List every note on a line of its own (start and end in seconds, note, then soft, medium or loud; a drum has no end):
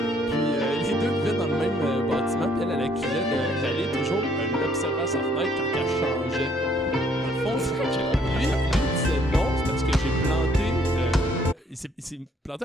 0.00 0.88 A#1 soft
0.00 0.88 A#2 soft
0.00 0.31 A#3 medium
0.00 0.31 D4 medium
0.00 0.31 F4 medium
0.00 0.02 A4 medium
0.00 0.28 A4 medium
0.00 0.34 A#4 medium
0.31 0.57 A#3 medium
0.31 0.58 D4 medium
0.31 0.58 F4 medium
0.31 0.58 A4 medium
0.31 0.63 D5 medium
0.61 0.88 A#3 medium
0.61 0.88 D4 medium
0.61 0.88 F4 medium
0.61 0.88 A4 medium
0.61 2.38 A#4 medium
0.91 3.28 G1 medium
0.91 3.28 G2 soft
0.91 1.18 A#3 medium
0.91 1.18 D4 medium
0.91 1.18 F4 medium
0.91 1.18 G4 medium
1.21 1.48 A#3 medium
1.21 1.48 D4 medium
1.21 1.48 F4 medium
1.21 1.48 G4 medium
1.51 1.78 A#3 medium
1.51 1.78 D4 medium
1.51 1.78 F4 medium
1.51 1.79 G4 medium
1.81 2.08 A#3 medium
1.81 2.08 D4 medium
1.81 2.08 F4 medium
1.81 2.09 G4 medium
2.11 2.38 A#3 loud
2.11 2.38 D4 medium
2.11 2.38 F4 medium
2.11 2.39 G4 loud
2.41 2.68 A#3 medium
2.41 2.69 D4 medium
2.41 2.69 F4 medium
2.41 2.69 G4 medium
2.71 2.98 A#3 medium
2.71 2.98 D4 medium
2.71 2.99 F4 medium
2.71 2.99 G4 medium
3.02 3.28 A#3 medium
3.02 3.29 D4 medium
3.02 3.29 F4 medium
3.02 3.29 G4 medium
3.02 3.51 D5 medium
3.32 5.69 G1 soft
3.32 5.69 G2 soft
3.32 3.59 C4 medium
3.32 3.59 D4 medium
3.32 3.59 E4 medium
3.32 3.59 G4 medium
3.51 3.65 C5 medium
3.62 3.89 C4 medium
3.62 3.89 D4 medium
3.62 3.89 E4 medium
3.62 3.89 G4 medium
3.62 3.93 A#4 medium
3.92 4.19 C4 medium
3.92 4.19 D4 medium
3.92 4.19 E4 medium
3.92 4.20 G4 medium
3.92 4.23 A4 medium
4.22 4.49 C4 medium
4.22 4.49 D4 medium
4.22 4.49 E4 medium
4.22 4.50 G4 medium
4.22 5.43 G4 medium
4.52 4.79 C4 medium
4.52 4.79 D4 medium
4.52 4.80 E4 medium
4.52 4.80 A#4 medium
4.82 5.09 C4 medium
4.82 5.09 D4 soft
4.82 5.10 E4 medium
4.82 5.10 A#4 medium
5.12 5.39 C4 medium
5.12 5.39 D4 medium
5.12 5.40 E4 medium
5.12 5.40 G4 medium
5.42 5.69 C4 medium
5.42 5.69 D4 medium
5.42 5.70 E4 medium
5.42 5.70 G4 medium
5.42 5.72 G4 medium
5.72 6.90 F1 soft
5.72 6.90 F2 medium
5.72 5.99 C4 medium
5.72 5.99 E4 medium
5.72 6.00 F4 medium
5.72 6.03 A4 medium
5.72 6.00 A4 medium
6.02 6.29 C4 medium
6.02 6.29 E4 medium
6.02 6.30 F4 medium
6.02 6.12 A4 medium
6.02 6.30 C5 medium
6.32 6.59 C4 medium
6.32 6.60 E4 soft
6.32 6.60 F4 soft
6.32 6.60 A4 medium
6.32 6.93 C5 medium
6.63 6.90 C4 medium
6.63 6.90 E4 medium
6.63 6.90 F4 medium
6.63 6.90 A4 medium
6.92 8.10 C2 medium
6.92 8.10 C3 soft
6.92 7.19 C4 medium
6.92 7.20 E4 medium
6.92 7.20 G4 medium
6.92 7.53 A#4 medium
6.92 7.20 A#4 medium
7.22 7.49 C4 medium
7.22 7.50 E4 medium
7.22 7.50 G4 soft
7.22 7.50 A#4 medium
7.53 7.80 C4 medium
7.53 7.80 E4 soft
7.53 7.80 G4 soft
7.53 7.80 A4 medium
7.53 7.81 A#4 medium
7.83 8.10 C4 medium
7.83 8.10 E4 medium
7.83 8.10 G4 medium
7.83 8.11 A#4 medium
7.83 8.14 D5 medium
8.12 8.85 C2 medium
8.12 9.00 C3 soft
8.12 8.40 C4 medium
8.12 8.40 E4 medium
8.12 8.40 G4 medium
8.12 8.41 A4 medium
8.12 8.70 E5 medium
8.12 kick medium
8.12 crash medium
8.43 8.70 C4 medium
8.43 8.70 E4 medium
8.43 8.70 G4 medium
8.43 8.71 A4 medium
8.43 closed hi-hat medium
8.73 9.00 C4 medium
8.73 9.00 E4 medium
8.73 9.00 G4 medium
8.73 9.01 A4 medium
8.73 9.03 D5 medium
8.73 kick medium
8.73 snare loud
8.73 clap medium
8.73 closed hi-hat medium
9.03 9.29 C2 medium
9.03 9.30 C4 medium
9.03 9.30 E4 medium
9.03 9.30 G4 medium
9.03 9.31 A4 medium
9.03 9.13 C5 medium
9.03 closed hi-hat medium
9.33 9.59 C2 medium
9.33 9.60 C4 medium
9.33 9.60 E4 medium
9.33 9.60 G4 medium
9.33 9.96 A4 medium
9.33 9.61 A4 medium
9.33 kick medium
9.33 closed hi-hat medium
9.62 9.89 C2 medium
9.62 9.90 C4 medium
9.62 9.90 E4 medium
9.62 9.90 G4 medium
9.62 9.91 A4 medium
9.62 closed hi-hat medium
9.62 floor tom soft
9.93 10.19 C2 medium
9.93 10.20 C4 medium
9.93 10.21 E4 medium
9.93 10.21 G4 medium
9.93 10.51 G4 medium
9.93 10.21 A4 medium
9.93 kick loud
9.93 snare medium
9.93 clap medium
9.93 closed hi-hat medium
10.24 10.49 C2 medium
10.24 10.51 C4 medium
10.24 10.51 E4 medium
10.24 10.51 G4 medium
10.24 10.51 A4 medium
10.24 closed hi-hat medium
10.54 11.26 F1 medium
10.54 10.81 C4 medium
10.54 10.81 E4 medium
10.54 10.81 F4 medium
10.54 11.53 A4 medium
10.54 10.82 A4 medium
10.54 kick medium
10.54 closed hi-hat medium
10.84 11.11 C4 medium
10.84 11.11 E4 medium
10.84 11.11 F4 medium
10.84 11.12 A4 medium
10.84 closed hi-hat medium
11.14 11.41 C4 medium
11.14 11.41 E4 medium
11.14 11.41 F4 medium
11.14 11.42 A4 medium
11.14 kick loud
11.14 snare loud
11.14 clap medium
11.14 closed hi-hat medium
11.44 11.53 F1 medium
11.44 11.53 C4 medium
11.44 11.53 E4 medium
11.44 11.53 F4 medium
11.44 11.53 A4 medium
11.44 closed hi-hat medium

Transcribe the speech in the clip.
Puis euh, les deux vivaient dans le même euh, bâtiment, puis elle, elle accusait Oui, de- oui, je- d'aller toujours euh, l'observer à sa fenêtre quand elle changeait. Dans le fond, lui, lui disait non, c'est parce que j'ai planté, euh, il s'est il s'est planté